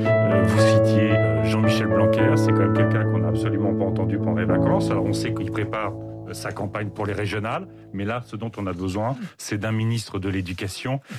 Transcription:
<<
  \new Staff \with { instrumentName = "Grand piano" } { \time 4/4 \key a \major \tempo 4 = 103 e''8 d''8 cis''4 e''4 d''8 cis''8 | b'8 a'8 d''2~ d''8 r8 | <a,, e, e a cis' e' cis''>1~ | <a,, e, e a cis' e' cis''>1 | }
  \new Staff \with { instrumentName = "Grand piano" } { \time 4/4 \key a \major << { <a e'>1 | <a d'>1 | r1 | r1 | } \\ { a,8 a8 a,8 a8 a,8 a8 a,8 a8 | a,8 a8 a,8 a8 a,8 a8 a,8 a8 | r1 | r1 | } >> }
>>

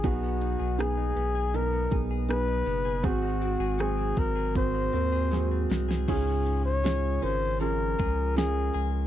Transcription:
<<
  \new Staff \with { instrumentName = "Flugelhorn" } { \time 4/4 \key des \major \tempo 4 = 80 ges'4 aes'4 bes'8. r16 ces''4 | ges'4 aes'8 bes'8 c''4. r8 | aes'8. des''8. c''8 bes'4 aes'8. r16 | }
  \new Staff \with { instrumentName = "Grand piano" } { \time 4/4 \key des \major <ces' ees' aes'>4 <ces' ees' aes'>4 <ces' ees' bes'>8 <ces' ees' aes'>8 <ces' ees' aes'>4 | <c' ges' aes'>4 <c' ges' aes'>4 <c' ges' bes'>8 <c' ges' bes'>8 <c' ges' aes'>4 | <des' f' aes'>4 <des' f' aes'>8 <des' f' bes'>8 <des' f' aes'>4 <des' f' bes'>4 | }
  \new Staff \with { instrumentName = "Grand piano" } { \clef bass \time 4/4 \key des \major r1 | r1 | aes,4. r2 r8 | }
  \new Staff \with { instrumentName = "Clean electric guitar" } { \time 4/4 \key des \major ces16 ces'16 ees'16 aes'16 ges16 ees'16 ces'16 aes'16 ces16 ces'16 ees'16 aes'16 ges16 ees'16 ces'16 aes'16 | aes,16 aes16 c'16 aes'16 ges16 c'16 aes16 aes'16 aes,16 aes16 c'16 aes'16 ges16 c'16 aes16 aes'16 | des8 des'8 aes'8 des'8 f8 aes'8 aes8 aes'8 | }
  \new Staff \with { instrumentName = "Sub bass" } { \clef bass \time 4/4 \key des \major ces,8. ces,8. ces,4 ces,4 ges,,8 | aes,,8. aes,,8. aes,,4 ees,4 c,8 | des,4. aes,,4 des,4 des,8 | }
  \new DrumStaff \with { instrumentName = "Drums" } \drummode { \time 4/4 <hh bd>8 hh8 <hh ss>8 hh8 hh8 <hh bd>8 <hh ss>8 hh8 | <hh bd>16 ss16 hh8 <hh ss>8 <hh bd>8 <hh bd>8 hh8 <hh sn>8 <hh sn>16 sn16 | <cymc hh bd>8 hh8 <hh sn>8 hh8 hh8 <hh bd>8 <hh sn>8 hh8 | }
>>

